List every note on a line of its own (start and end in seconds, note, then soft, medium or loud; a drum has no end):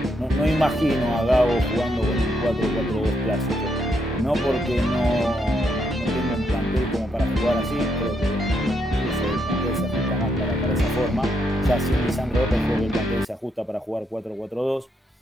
0.03 0.28 D1 medium
0.03 0.25 D2 medium
0.03 0.25 A2 medium
0.03 snare loud
0.03 closed hi-hat medium
0.30 0.45 C2 medium
0.30 0.46 C3 medium
0.30 0.46 G3 medium
0.30 0.46 C4 loud
0.30 kick medium
0.30 closed hi-hat medium
0.46 0.71 D1 medium
0.46 0.73 D2 medium
0.46 0.73 A2 medium
0.46 0.73 D3 loud
0.46 0.61 C5 medium
0.46 kick medium
0.46 closed hi-hat medium
0.60 1.44 D5 medium
0.73 0.88 D1 medium
0.73 0.87 D2 medium
0.73 0.86 A2 medium
0.73 closed hi-hat medium
0.88 1.15 F1 medium
0.88 1.15 F2 medium
0.88 1.15 C3 medium
0.88 1.16 F3 medium
0.88 snare loud
0.88 closed hi-hat medium
1.15 1.31 D1 medium
1.15 1.29 D2 medium
1.15 1.29 A2 medium
1.15 closed hi-hat medium
1.31 1.57 G1 medium
1.31 1.58 G2 medium
1.31 1.59 D3 loud
1.31 1.59 G3 medium
1.31 kick medium
1.31 closed hi-hat medium
1.49 1.62 F5 medium
1.59 1.73 D1 medium
1.59 1.75 D2 medium
1.59 1.75 A2 medium
1.59 1.75 D3 medium
1.59 1.76 C5 medium
1.59 kick loud
1.59 closed hi-hat medium
1.74 2.00 D1 medium
1.74 1.98 D2 medium
1.74 1.98 A2 medium
1.74 3.02 F#4 medium
1.74 snare medium
1.74 closed hi-hat medium
2.02 2.18 C2 medium
2.02 2.18 C3 medium
2.02 2.18 G3 medium
2.02 2.19 C4 medium
2.02 kick medium
2.02 closed hi-hat medium
2.18 2.44 D1 medium
2.18 2.45 D2 medium
2.18 2.45 A2 medium
2.18 2.46 D3 loud
2.18 kick medium
2.18 closed hi-hat medium
2.45 2.60 D1 medium
2.45 2.59 D2 medium
2.45 2.59 A2 medium
2.45 closed hi-hat medium
2.61 2.87 F1 medium
2.61 2.88 F2 medium
2.61 2.88 C3 medium
2.61 2.89 F3 medium
2.61 snare loud
2.61 closed hi-hat medium
2.88 3.04 D1 medium
2.88 3.02 D2 medium
2.88 3.01 A2 medium
2.88 closed hi-hat medium
3.04 3.45 C2 medium
3.04 3.47 C3 medium
3.04 3.48 G3 medium
3.04 3.48 C4 medium
3.04 kick loud
3.04 closed hi-hat medium
3.33 closed hi-hat medium
3.48 3.88 D1 medium
3.48 3.90 D2 medium
3.48 3.91 A2 medium
3.48 3.92 D3 medium
3.48 snare loud
3.48 closed hi-hat medium
3.52 3.64 A5 medium
3.67 3.79 D5 medium
3.76 closed hi-hat medium
3.81 3.93 F5 medium
3.92 4.17 D1 medium
3.92 4.18 D2 medium
3.92 4.18 A2 medium
3.92 4.18 D3 medium
3.92 kick medium
3.92 closed hi-hat medium
4.17 4.33 D1 medium
4.17 4.32 D2 medium
4.17 4.32 A2 medium
4.17 snare soft
4.17 closed hi-hat medium
4.34 4.59 F1 medium
4.34 4.61 F2 medium
4.34 4.61 C3 medium
4.34 4.61 F3 loud
4.34 4.49 D5 loud
4.34 snare loud
4.34 closed hi-hat medium
4.53 4.65 F5 medium
4.61 4.76 D1 medium
4.61 4.75 D2 medium
4.61 4.75 A2 medium
4.61 closed hi-hat medium
4.65 4.78 C5 medium
4.77 5.03 G1 medium
4.77 5.04 G2 medium
4.77 5.04 D3 medium
4.77 5.04 G3 loud
4.77 kick loud
4.77 closed hi-hat medium
4.82 4.94 D5 loud
4.95 5.08 F5 medium
5.04 5.20 D1 medium
5.04 5.18 D2 medium
5.04 5.19 A2 medium
5.04 5.20 D3 medium
5.04 kick loud
5.04 closed hi-hat medium
5.11 5.22 C5 medium
5.19 5.46 D1 medium
5.19 5.42 D2 medium
5.19 5.42 A2 medium
5.19 snare loud
5.19 closed hi-hat medium
5.24 5.36 D5 medium
5.39 5.51 F5 medium
5.47 5.62 C2 medium
5.47 5.63 C3 medium
5.47 5.63 G3 medium
5.47 5.63 C4 loud
5.47 kick medium
5.47 closed hi-hat medium
5.52 5.65 C5 medium
5.63 5.89 D1 medium
5.63 5.89 D2 loud
5.63 5.89 A2 medium
5.63 5.90 D3 medium
5.63 5.79 D5 medium
5.63 kick loud
5.63 closed hi-hat medium
5.80 5.93 F5 medium
5.90 6.05 D1 medium
5.90 6.03 D2 medium
5.90 6.03 A2 medium
5.90 6.06 C5 medium
5.90 closed hi-hat medium
6.05 6.32 F1 medium
6.05 6.32 F2 medium
6.05 6.32 C3 medium
6.05 6.33 F3 medium
6.05 6.50 A4 medium
6.05 snare loud
6.05 closed hi-hat medium
6.32 6.48 D1 medium
6.32 6.46 D2 medium
6.32 6.46 A2 medium
6.32 closed hi-hat medium
6.48 6.75 G1 medium
6.48 6.75 G2 medium
6.48 6.75 D3 medium
6.48 6.76 G3 loud
6.48 kick medium
6.48 closed hi-hat medium
6.76 6.91 D1 medium
6.76 6.90 D2 medium
6.76 6.91 A2 medium
6.76 6.92 D3 medium
6.76 kick loud
6.76 closed hi-hat medium
6.92 7.18 D1 medium
6.92 7.14 D2 medium
6.92 7.14 A2 medium
6.92 snare loud
6.92 closed hi-hat medium
7.19 7.35 C2 medium
7.19 7.35 C3 medium
7.19 7.35 G3 medium
7.19 7.36 C4 medium
7.19 kick loud
7.19 closed hi-hat medium
7.35 7.61 D1 medium
7.35 7.61 D2 medium
7.35 7.61 A2 loud
7.35 7.63 D3 loud
7.35 7.50 C5 medium
7.35 kick loud
7.35 closed hi-hat medium
7.50 8.34 D5 medium
7.62 7.78 D1 medium
7.62 7.76 D2 medium
7.62 7.76 A2 medium
7.62 snare soft
7.62 closed hi-hat medium
7.78 8.04 F1 medium
7.78 8.05 F2 medium
7.78 8.05 C3 medium
7.78 8.06 F3 medium
7.78 snare loud
7.78 closed hi-hat medium
8.06 8.21 D1 medium
8.06 8.19 D2 medium
8.06 8.19 A2 medium
8.06 closed hi-hat medium
8.16 snare soft
8.22 8.48 G1 medium
8.22 8.48 G2 loud
8.22 8.48 D3 loud
8.22 8.49 G3 medium
8.22 kick medium
8.22 closed hi-hat medium
8.40 8.52 F5 medium
8.49 8.64 D1 medium
8.49 8.63 D2 medium
8.49 8.64 A2 medium
8.49 8.65 D3 loud
8.49 8.66 C5 medium
8.49 kick loud
8.49 closed hi-hat medium
8.64 8.91 D1 medium
8.64 8.86 D2 medium
8.64 8.87 A2 medium
8.64 snare loud
8.64 closed hi-hat medium
8.69 9.09 F#4 medium
8.91 9.07 C2 medium
8.91 9.06 C3 medium
8.91 9.07 G3 medium
8.91 9.07 C4 medium
8.91 kick medium
8.91 closed hi-hat medium
9.06 9.34 D1 medium
9.06 9.32 D2 medium
9.06 9.33 A2 medium
9.06 9.34 D3 medium
9.06 9.23 D5 medium
9.06 snare medium
9.24 10.07 D5 medium
9.33 9.50 D1 medium
9.33 9.47 D2 medium
9.33 9.47 A2 medium
9.33 snare medium
9.49 9.77 F1 medium
9.49 9.76 F2 medium
9.49 9.77 C3 medium
9.49 9.77 F3 medium
9.49 high tom medium
9.78 9.93 D1 medium
9.78 9.91 D2 medium
9.78 9.91 A2 medium
9.78 high tom medium
9.93 10.34 C2 medium
9.93 10.36 C3 medium
9.93 10.36 G3 medium
9.93 10.37 C4 medium
9.93 mid tom medium
10.07 mid tom medium
10.21 mid tom medium
10.28 mid tom medium
10.36 10.77 D1 medium
10.36 10.78 D2 medium
10.36 10.79 A2 medium
10.36 10.80 D3 medium
10.36 mid tom medium
10.50 floor tom medium
10.64 floor tom medium
10.71 floor tom medium
10.79 11.05 D1 loud
10.79 11.06 D2 loud
10.79 11.06 A2 loud
10.79 11.06 D3 loud
10.79 kick loud
10.79 crash loud
10.79 crash medium
11.06 11.21 D1 medium
11.06 11.20 D2 medium
11.06 11.20 A2 medium
11.06 crash medium
11.22 11.62 G1 loud
11.22 11.65 G2 medium
11.22 11.66 D3 medium
11.22 11.66 G3 loud
11.22 snare loud
11.22 crash medium
11.50 crash medium
11.65 11.91 F1 medium
11.65 11.91 F2 loud
11.65 11.92 C3 medium
11.65 11.92 F3 loud
11.65 kick loud
11.65 crash medium
11.92 12.07 D1 loud
11.92 12.06 D2 medium
11.92 12.06 A2 medium
11.92 12.08 D3 loud
11.92 kick loud
11.92 crash medium
12.01 snare soft
12.07 12.34 D1 medium
12.07 12.30 D2 medium
12.07 12.29 A2 medium
12.07 snare loud
12.07 crash medium
12.34 12.50 G#1 medium
12.34 12.50 G#2 medium
12.34 12.50 D#3 medium
12.34 12.50 G#3 medium
12.34 kick loud
12.34 crash medium
12.50 12.76 D1 loud
12.50 12.76 D2 medium
12.50 12.77 A2 loud
12.50 12.77 D3 loud
12.50 kick loud
12.50 crash medium
12.77 12.92 D1 medium
12.77 12.93 D2 medium
12.77 12.93 A2 medium
12.77 crash medium
12.93 13.25 G1 medium
12.93 13.25 G2 medium
12.93 13.25 D3 loud
12.93 13.25 G3 loud
12.93 snare loud
12.93 crash medium
13.21 crash medium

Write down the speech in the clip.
no, no imagino a Gago jugando con un 4-4-2 clásico. No porque no, no, no, tengo un plantel como para jugar así, creo que incluso el plantel se ajusta más para, para esa forma. Ya sin Lisandro López creo que el plantel se ajusta para jugar 4-4-2